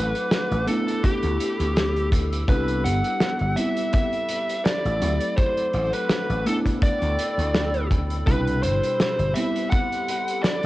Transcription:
Already playing: A1 F#3 A3 C4 E4 A4 B4 F#5 D6
0.15 closed hi-hat
0.31 snare, closed hi-hat
0.51 A1, closed hi-hat
0.66 A3 B3 D4 E4 G4 A4 B5 E6, closed hi-hat
0.88 closed hi-hat
1.03 G4, kick, closed hi-hat
1.23 D2, closed hi-hat
1.40 closed hi-hat
1.60 D2, closed hi-hat
1.76 snare, closed hi-hat
1.96 closed hi-hat
2.12 kick, closed hi-hat
2.33 closed hi-hat
2.48 C2 G3 B3 D4 E4 B4, kick, closed hi-hat
2.68 closed hi-hat
2.84 G1 F#5, closed hi-hat
3.04 closed hi-hat
3.20 snare, closed hi-hat
3.39 G1, closed hi-hat
3.56 G3 B3 C4 E4 A4 E5 B5, closed hi-hat
3.77 closed hi-hat
3.93 E5, kick, closed hi-hat
4.13 closed hi-hat
4.29 closed hi-hat
4.49 closed hi-hat
4.65 D5, snare, closed hi-hat
4.85 A1, closed hi-hat
5.00 D2 F#3 A3 C4 E4 F#5 D6, closed hi-hat
5.21 closed hi-hat
5.37 C5, kick, closed hi-hat
5.57 closed hi-hat
5.74 A1, closed hi-hat
5.93 B4, closed hi-hat
6.10 snare, closed hi-hat
6.29 A1, closed hi-hat
6.45 A3 B3 D4 E4 A4 G5 B5 E6, closed hi-hat
6.66 kick, closed hi-hat
6.82 D5, kick, closed hi-hat
7.02 D2, closed hi-hat
7.19 closed hi-hat
7.38 D2, closed hi-hat
7.55 snare, closed hi-hat
7.74 closed hi-hat
7.91 kick, closed hi-hat
8.10 closed hi-hat
8.26 C2 B2 G3 D4 E4 G4 B4 E6, kick, closed hi-hat
8.48 closed hi-hat
8.63 G1 C5, closed hi-hat
8.84 closed hi-hat
9.00 snare, closed hi-hat
9.19 G1, closed hi-hat
9.34 G3 B3 C4 A4 E5 C6, closed hi-hat
9.38 E4
9.56 closed hi-hat
9.70 F#5, kick, closed hi-hat
9.92 closed hi-hat
10.08 closed hi-hat
10.28 closed hi-hat
10.42 D5, snare, closed hi-hat

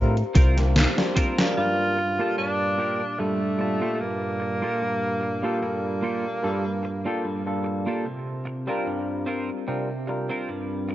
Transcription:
Already playing: A2 G3 C4 D4 F4 G4 A#4 C5 F5 A#5
0.17 closed hi-hat
0.35 C2 C4 F4 A#4, kick, closed hi-hat
0.57 G3 A#3 C4 D4 F4, snare, closed hi-hat
0.76 snare, closed hi-hat
0.97 G3 A#3 C4 D4 F4, snare, closed hi-hat
1.16 C4 F4 A#4, kick, closed hi-hat
1.38 G3 A#3 D4 F4 A#4, snare, closed hi-hat
1.57 G2 A#2 F4 G4 D5 A5
1.97 muted clean electric guitar stroke
2.18 G3 A#3 D4 F4 G4 A4 A5
2.38 G2 D4
2.78 A#3 F4 G4 A#4, closed hi-hat
3.18 G2 G3 A3 A#3 D4 F4 A4
3.58 A#2 G3 D4 F4 A5, muted clean electric guitar stroke, closed hi-hat
3.81 A#3 F4 G4 A4
4.00 G2 A#3, closed hi-hat
4.40 muted clean electric guitar stroke, closed hi-hat
4.62 A#3 F4 G4 A4
4.81 G2
5.21 muted clean electric guitar stroke, closed hi-hat
5.42 G3 A#3 D4 F4 G4 A4, closed hi-hat
5.62 G2 A#3, closed hi-hat
5.84 closed hi-hat
6.02 A#3 F4 G4 A4, closed hi-hat
6.25 closed hi-hat
6.42 G2 G3 A#3 D4 F4 A4, closed hi-hat
6.83 muted clean electric guitar stroke, closed hi-hat
7.05 G3 A#3 D4 F4 G4 A4, closed hi-hat
7.24 G2, closed hi-hat
7.46 G3 A#3 D4 F4 A4, closed hi-hat
7.64 muted clean electric guitar stroke, closed hi-hat
7.86 A#3 F4 G4 A4, closed hi-hat
8.05 C3 C4 G4 A#4 F5, closed hi-hat
8.27 closed hi-hat
8.45 muted clean electric guitar stroke, closed hi-hat
8.67 G3 C4 D4 F4 A#4, closed hi-hat
8.86 G2, closed hi-hat
9.09 closed hi-hat
9.26 C4 F4 A#4, closed hi-hat
9.49 closed hi-hat
9.67 C3 G3 C4 D4 F4 A#4, closed hi-hat
9.90 closed hi-hat
10.07 G3 C4 D4 F4 A#4, muted clean electric guitar stroke, closed hi-hat
10.29 C4 F4 A#4, closed hi-hat
10.49 G2, closed hi-hat
10.71 closed hi-hat
10.89 muted clean electric guitar stroke, closed hi-hat

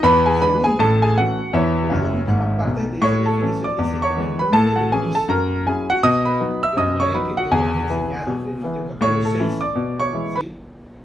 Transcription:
0.03 E2 E3 B4 B5
0.26 G#4 G#5
0.41 E3 G#3 D4 B4 B5
0.64 G#4 G#5
0.79 A1 A2 A4 A5
1.02 G#4 G#5
1.17 E3 A3 C#4 F#4 F#5
1.53 E2 E3 E4 C#5 E5
1.91 F#1 F#2
2.27 G#1 G#2
2.65 B1 B2
3.02 A2 C#5 C#6
3.26 A4 A5
3.41 E3 A3 C#4
3.64 D5 D6
3.79 E2
4.02 C#5 C#6
4.17 E3 G#3 B3
4.39 B4 B5
4.53 A2 A4 A5
4.76 F#4 F#5
4.91 E3 A3 C#4 G#4 G#5
5.15 A4 A5
5.29 F#2 A#4 A#5
5.66 F#3 C#4 E4 G#4 G#5
5.90 F#4 F#5
6.03 B2 D#5 D#6
6.25 B4 B5
6.40 F#3 B3 D#4
6.63 E5 E6
6.77 F#2 D#5 D#6
7.00 C#5 C#6
7.14 F#3 B3 D#4 B4 B5
7.37 F#4 F#5
7.51 E2 G#4 G#5
7.90 E3 B3 E4
8.27 B2
8.64 E3 B3 E4
9.01 A2 C#5 C#6
9.25 A4 A5
9.39 E3 C#4 E4
9.61 D5 D6
9.75 B2
10.00 C#5 C#6
10.13 E3 G#3 E4
10.36 B4 B5

